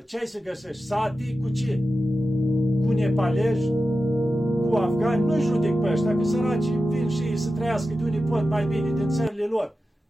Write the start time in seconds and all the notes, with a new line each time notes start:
0.39 C3 G3 A#3 D#4 A#4
4.14 D#3 G#3 F4
6.01 G#4
7.89 C4 G4 A#4